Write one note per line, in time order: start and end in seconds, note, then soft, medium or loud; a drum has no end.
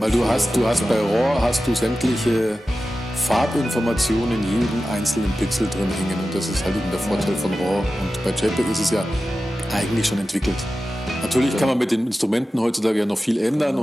0.00 0.72 D4 medium
0.00 0.72 F#4 medium
0.00 0.71 B4 medium
0.00 0.72 D5 medium
0.09 0.70 B1 medium
0.09 0.73 B2 medium
0.09 0.74 F#3 loud
0.09 0.73 B3 loud
0.09 kick medium
0.09 open hi-hat medium
0.72 1.35 E2 medium
0.72 1.38 E3 medium
0.72 1.37 B3 medium
0.72 1.38 B3 medium
0.72 1.37 E4 medium
0.72 1.38 E4 loud
0.72 1.36 B4 medium
0.72 1.37 E5 medium
0.72 snare loud
0.72 open hi-hat medium
1.38 1.99 B1 medium
1.38 2.02 B2 medium
1.38 2.02 F#3 medium
1.38 2.03 B3 loud
1.38 3.30 D4 medium
1.38 3.30 F#4 medium
1.38 3.30 B4 medium
1.38 3.30 D5 medium
1.38 kick loud
1.38 open hi-hat soft
2.03 2.33 A1 medium
2.03 2.35 A2 medium
2.03 2.35 E3 medium
2.03 2.35 A3 medium
2.03 snare loud
2.03 open hi-hat soft
2.36 muted overdriven electric guitar stroke medium
2.67 3.28 B1 medium
2.67 3.33 B2 loud
2.67 3.34 F#3 medium
2.67 3.34 B3 loud
2.67 kick medium
2.67 open hi-hat medium
3.31 3.93 E2 medium
3.31 3.96 E3 medium
3.31 3.96 B3 medium
3.31 3.97 B3 loud
3.31 3.96 E4 medium
3.31 3.97 E4 loud
3.31 3.96 B4 medium
3.31 3.64 D5 loud
3.31 3.96 E5 medium
3.31 snare loud
3.31 open hi-hat medium
3.36 3.64 B3 medium
3.65 3.96 G3 medium
3.65 3.96 B4 medium
3.96 4.57 B1 medium
3.96 4.61 B2 medium
3.96 4.28 D3 medium
3.96 4.61 F#3 loud
3.96 4.61 B3 loud
3.96 4.60 D4 medium
3.96 4.60 F#4 medium
3.96 4.28 F#4 medium
3.96 4.61 B4 medium
3.96 4.61 D5 medium
3.96 kick medium
3.96 open hi-hat soft
4.31 4.60 D3 medium
4.31 4.61 F#4 medium
4.61 5.22 D2 loud
4.61 5.25 D3 medium
4.61 5.25 A3 medium
4.61 5.25 D4 medium
4.61 5.26 D4 medium
4.61 5.25 A4 medium
4.61 5.26 D5 medium
4.61 snare loud
4.61 open hi-hat medium
4.79 snare soft
5.25 5.86 B1 medium
5.25 5.90 B2 loud
5.25 5.91 F#3 medium
5.25 5.91 B3 loud
5.25 5.90 D4 medium
5.25 5.91 F#4 medium
5.25 5.88 B4 medium
5.25 5.90 D5 medium
5.25 kick loud
5.25 open hi-hat medium
5.89 6.51 E2 medium
5.89 6.54 E3 medium
5.89 6.54 B3 medium
5.89 6.54 E4 medium
5.89 6.54 B4 medium
5.89 6.54 E5 medium
5.89 snare loud
5.89 open hi-hat medium
6.54 7.15 B1 medium
6.54 7.18 B2 medium
6.54 7.19 F#3 medium
6.54 7.19 B3 loud
6.54 7.23 B3 medium
6.54 7.19 D4 medium
6.54 7.19 F#4 medium
6.54 7.19 B4 medium
6.54 7.18 D5 medium
6.54 7.23 D5 loud
6.54 kick medium
6.54 open hi-hat medium
7.18 7.80 D2 medium
7.18 7.82 D3 medium
7.18 7.83 A3 medium
7.18 7.83 D4 medium
7.18 7.84 A4 medium
7.18 7.83 D5 medium
7.18 snare loud
7.18 open hi-hat soft
7.23 7.49 A3 medium
7.23 7.49 C5 loud
7.53 7.83 G3 medium
7.53 7.84 B4 medium
7.53 snare soft
7.83 8.45 B1 medium
7.83 8.47 B2 medium
7.83 8.47 F#3 loud
7.83 8.47 B3 loud
7.83 8.48 D4 medium
7.83 8.48 F#4 medium
7.83 8.01 A4 loud
7.83 8.48 B4 medium
7.83 8.48 D5 medium
7.83 kick medium
7.83 open hi-hat soft
7.89 8.02 F#3 medium
8.03 8.18 F#3 medium
8.03 8.20 A4 medium
8.20 8.52 D3 medium
8.20 8.49 F#4 medium
8.47 9.09 E2 medium
8.47 9.12 E3 medium
8.47 9.12 B3 medium
8.47 9.13 B3 medium
8.47 9.12 E4 loud
8.47 9.13 E4 medium
8.47 9.11 B4 medium
8.47 9.13 E5 medium
8.47 snare loud
8.47 open hi-hat medium
8.53 9.77 B2 medium
8.53 9.76 E4 medium
9.12 9.74 B1 medium
9.12 9.76 B2 medium
9.12 9.77 F#3 loud
9.12 9.77 B3 loud
9.12 11.05 D4 medium
9.12 11.05 F#4 medium
9.12 11.05 B4 medium
9.12 11.05 D5 medium
9.12 kick loud
9.12 open hi-hat soft
9.77 10.08 A1 loud
9.77 10.09 A2 medium
9.77 10.09 E3 medium
9.77 10.10 A3 medium
9.77 snare loud
9.77 open hi-hat medium
10.10 muted overdriven electric guitar stroke medium
10.10 muted picked electric bass stroke soft
10.10 snare soft
10.42 11.03 B1 medium
10.42 11.06 B2 loud
10.42 11.07 F#3 loud
10.42 11.07 B3 loud
10.42 kick medium
10.42 open hi-hat medium
11.07 11.68 E2 medium
11.07 11.70 E3 medium
11.07 11.70 B3 medium
11.07 11.70 B3 loud
11.07 11.70 E4 medium
11.07 11.70 E4 loud
11.07 11.70 B4 medium
11.07 11.70 E5 medium
11.07 snare loud
11.07 open hi-hat medium
11.11 11.70 B3 medium